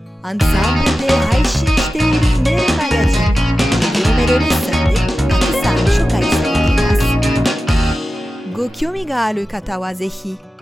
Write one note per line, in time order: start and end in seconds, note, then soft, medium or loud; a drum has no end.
0.41 0.80 D#2 loud
0.41 0.52 D#3 medium
0.41 kick loud
0.41 closed hi-hat medium
0.53 0.60 G#3 medium
0.63 0.72 D#3 loud
0.63 closed hi-hat medium
0.76 0.86 D#4 medium
0.86 0.94 D#2 medium
0.86 snare loud
0.86 closed hi-hat medium
0.99 snare soft
1.09 1.24 D#2 loud
1.09 1.17 D#4 loud
1.09 1.17 C#5 medium
1.09 snare loud
1.09 closed hi-hat medium
1.22 1.28 C#5 medium
1.22 closed hi-hat soft
1.32 1.40 A#1 medium
1.32 1.40 F#3 medium
1.32 kick loud
1.32 closed hi-hat medium
1.45 snare loud
1.45 closed hi-hat medium
1.55 1.63 C#2 medium
1.55 closed hi-hat soft
1.67 1.77 D#4 medium
1.67 kick loud
1.67 closed hi-hat medium
1.77 1.85 D#3 medium
1.77 snare loud
1.77 closed hi-hat medium
2.00 2.58 A#1 medium
2.00 2.08 D#4 loud
2.00 closed hi-hat medium
2.13 2.17 F#3 medium
2.13 snare soft
2.23 2.31 F#3 medium
2.23 kick loud
2.23 open hi-hat medium
2.35 closed hi-hat soft
2.45 2.54 C#5 medium
2.45 closed hi-hat medium
2.58 2.68 D#4 medium
2.58 2.65 C#5 medium
2.58 muted picked electric bass stroke soft
2.58 snare soft
2.68 2.76 D#2 medium
2.68 snare loud
2.68 closed hi-hat medium
2.81 3.13 C#4 medium
2.81 closed hi-hat soft
2.91 3.06 D#2 loud
2.91 3.26 A#4 medium
2.91 closed hi-hat medium
3.04 kick loud
3.14 3.22 A#1 medium
3.14 3.26 G#3 loud
3.14 closed hi-hat medium
3.26 kick loud
3.36 3.64 A#1 medium
3.36 3.48 C#4 medium
3.36 closed hi-hat medium
3.59 3.71 C#3 medium
3.59 snare loud
3.59 closed hi-hat medium
3.72 3.78 A#1 loud
3.72 snare loud
3.72 closed hi-hat medium
3.82 3.87 D#3 medium
3.82 snare loud
3.82 closed hi-hat medium
3.95 snare loud
3.95 closed hi-hat medium
4.04 4.44 D#2 loud
4.04 4.16 D#3 medium
4.04 7.65 A#3 medium
4.04 7.65 C#4 medium
4.04 7.65 D#4 medium
4.04 7.65 F#4 medium
4.04 5.85 C#5 loud
4.04 kick loud
4.04 closed hi-hat medium
4.17 4.24 G#3 medium
4.28 4.36 D#3 loud
4.28 closed hi-hat medium
4.40 4.50 D#4 medium
4.50 4.58 D#2 medium
4.50 snare loud
4.50 closed hi-hat medium
4.63 snare soft
4.73 4.88 D#2 loud
4.73 4.81 D#4 loud
4.73 4.81 C#5 medium
4.73 closed hi-hat medium
4.85 4.92 C#5 medium
4.85 kick loud
4.96 5.04 A#1 loud
4.96 5.04 F#3 medium
4.96 closed hi-hat medium
5.09 snare soft
5.18 5.26 C#2 medium
5.18 closed hi-hat medium
5.31 5.41 D#4 medium
5.31 kick loud
5.41 5.49 D#3 medium
5.41 snare loud
5.41 closed hi-hat medium
5.54 5.63 C#5 medium
5.64 6.21 A#1 medium
5.64 5.72 D#4 loud
5.64 closed hi-hat medium
5.76 5.80 F#3 medium
5.76 snare soft
5.87 5.95 F#3 medium
5.87 5.98 G#4 medium
5.87 7.67 D#5 loud
5.87 kick loud
5.87 open hi-hat medium
6.00 closed hi-hat soft
6.10 closed hi-hat medium
6.22 6.31 D#4 medium
6.22 muted picked electric bass stroke soft
6.22 snare soft
6.32 6.40 D#2 medium
6.32 snare loud
6.32 closed hi-hat medium
6.45 6.76 C#4 medium
6.45 closed hi-hat soft
6.55 6.70 D#2 loud
6.55 closed hi-hat medium
6.68 kick loud
6.77 6.85 A#1 medium
6.77 6.89 G#3 loud
6.77 6.86 G#4 medium
6.77 closed hi-hat medium
6.90 6.97 G#4 medium
6.90 kick loud
7.00 7.28 A#1 medium
7.00 7.12 C#4 medium
7.00 closed hi-hat medium
7.23 7.35 C#3 medium
7.23 closed hi-hat medium
7.36 7.42 A#1 loud
7.36 closed hi-hat soft
7.46 7.50 D#3 medium
7.46 snare loud
7.46 closed hi-hat medium
7.58 closed hi-hat soft
7.68 7.90 D#2 loud
7.68 7.89 D#3 loud
7.68 7.90 A#3 medium
7.68 7.90 C#4 medium
7.68 7.90 D#4 medium
7.68 7.90 F#4 medium
7.68 7.90 C#5 medium
7.68 kick loud
7.68 crash medium